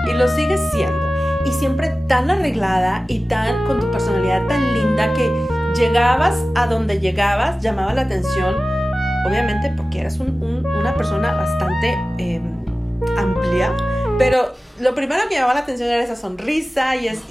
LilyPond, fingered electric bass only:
\new Staff \with { instrumentName = "Fingered electric bass" } { \clef bass \time 7/8 \key ees \dorian \tempo 4 = 88 ees,4 ees,4 ees,4. | bes,,4 bes,,4 bes,,4. | ees,4 ees,4 ees,4. | c,4 c,4 c,4. |
ees,4 ees,4 ees,4. | bes,,4 bes,,4 bes,,4. | }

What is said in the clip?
Y lo sigues siendo. Y siempre tan arreglada y tan con tu personalidad tan linda que llegabas a donde llegabas, llamaba la atención, obviamente porque eras una persona bastante em, amplia. Pero lo primero que llamaba la atención era esa sonrisa y,